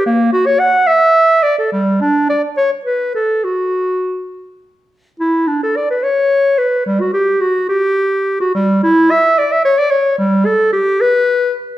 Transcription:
X:1
M:6/8
L:1/16
Q:3/8=72
K:F#phr
V:1 name="Clarinet"
_B,2 F c f2 e4 d A | G,2 D2 d2 c2 B2 A2 | F6 z6 | [K:Glyd] E2 D A d B c4 B2 |
G, F G2 F2 G4- G F | G,2 E2 e2 d e c d c2 | G,2 A2 G2 B4 z2 |]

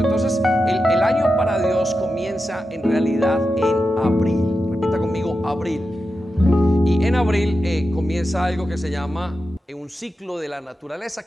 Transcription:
X:1
M:4/4
L:1/8
Q:"Swing 16ths" 1/4=75
K:Ebm
V:1 name="Tine electric piano"
d g _f e d3 z | d =A3 A3 z | [E,,G,B,DFA]8 |]
V:2 name="Tine electric piano"
[A,=A,C_F] z6 [A,CF_A]- | [=A,C_F_A]2 [G,=A,CF] z4 z | z8 |]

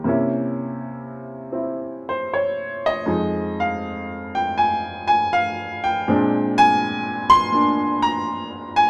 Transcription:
X:1
M:4/4
L:1/8
Q:"Swing" 1/4=80
K:Cphr
V:1 name="Upright piano"
z4 z c d e- | e f2 g a a f g- | g a2 c'2 b2 a |]
V:2 name="Upright piano"
[C,B,D=E]4 [CE]4 | [F,,F,A,E]8 | [B,,A,C=D]4 [B,D]4 |]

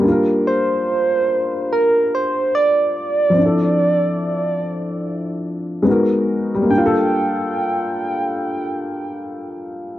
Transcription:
X:1
M:4/4
L:1/8
Q:"Swing 16ths" 1/4=72
K:Gdor
V:1 name="Soft synth lead"
z c3 B c d2- | d6 z2 | g8 |]
V:2 name="Upright piano"
[G,B,DFB]8 | [F,CDEA]6 [_A,_C_E_GB]2 | [G,B,DFA]8 |]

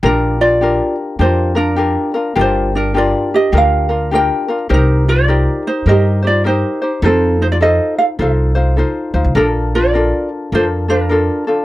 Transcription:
X:1
M:4/4
L:1/16
Q:"Swing" 1/4=103
K:Bb
V:1 name="Ukulele"
[DB]2 [Fd]4 z2 [Fc]2 [DB]4 z2 | [Fc]2 [DB]2 [Fd]2 [Ge]2 [Bf]4 [Bg]3 z | [EB]2 [Fd]4 [Ec]2 [Ge]2 [Fd]2 [Ec]3 z | [CA]2 [Ec] [Fd] [Ae]2 [Af]2 [Ae]4 z4 |
[DB]2 [Fd]4 z2 [Fc]2 [DB]4 z2 |]
V:2 name="Ukulele"
[DFGB]4 [DFGB]4 [DFGB]2 [DFB]2 [DFGB]2 [DFB]2 | [DFGB]4 [DFGB]4 [DFGB]2 [DFB]2 [DFGB]2 [DFB]2 | [EGBc]4 [EGBc]4 [EGBc]2 [EGc]2 [EGBc]2 [EGc]2 | [EFAc]4 [EFAc]4 [EFAc]2 [EFc]2 [EFAc]2 [EFc]2 |
[DFAB]4 [DFAB]4 [DFAB]2 [DFA]2 [DFAB]2 [DFA]2 |]
V:3 name="Upright bass" clef=bass
B,,,8 F,,8 | G,,,8 D,,8 | C,,8 G,,8 | F,,8 C,,6 D,, C,, |
B,,,8 F,,8 |]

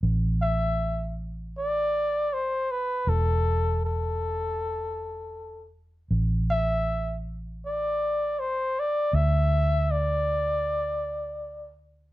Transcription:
X:1
M:4/4
L:1/8
Q:1/4=79
K:Am
V:1 name="Flugelhorn"
z e2 z d2 c B | A2 A4- A z | z e2 z d2 c d | e2 d4- d z |]
V:2 name="Fingered electric bass" clef=bass
A,,,8 | E,,,8 | A,,,8 | D,,8 |]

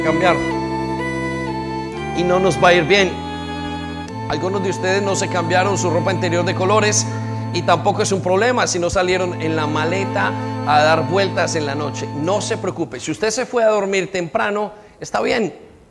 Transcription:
X:1
M:4/4
L:1/8
Q:1/4=50
K:Am
V:1 name="Violin"
b a b a g2 ^g2 | a6 z2 | a8 |]
V:2 name="Violin"
B A B A G2 ^G2 | A6 z2 | A8 |]
V:3 name="Viola"
E4 F2 D2 | C8 | C8 |]
V:4 name="Cello" clef=bass
C,,4 D,,2 E,,2 | A,,8 | A,,8 |]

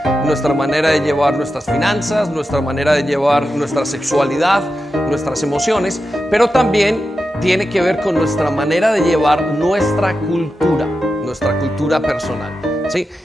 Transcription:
X:1
M:2/4
L:1/16
Q:"Swing 16ths" 1/4=74
K:Eb
V:1 name="Grand piano"
[ceg] e f e [Gce] d e2 | [Bdf]8- | [Bdf]4 [Fc] B d2 | [GBe]3 f3 e f |
[Beg]3 e3 f e | [EAc] e d2 [EAc] d e d | [EAc]4 [EB] A c2 | d3 e3 d e |]
V:2 name="Grand piano" clef=bass
[C,,C,]2 [E,G,E]2 [G,,,G,,]2 [E,G,E]2 | [B,,,B,,]2 [F,B,D]2 [F,,,F,,]2 [F,B,D]2 | [B,,D]2 [C,E]2 [E,G]2 [D,F]2 | [E,,E,]2 [G,B,E]2 [B,,,B,,]2 [G,B,E]2 |
[E,,E,]2 [G,B,E]2 [B,,,B,,]2 [G,B,E]2 | [A,,,A,,]2 [E,A,E]2 [E,,E,]2 [E,A,E]2 | [A,,,A,,]2 [E,A,E]2 [E,,E,]2 [E,A,E]2 | [G,,,G,,]2 [E,B,E]2 [G,,,G,,]2 [E,B,E]2 |]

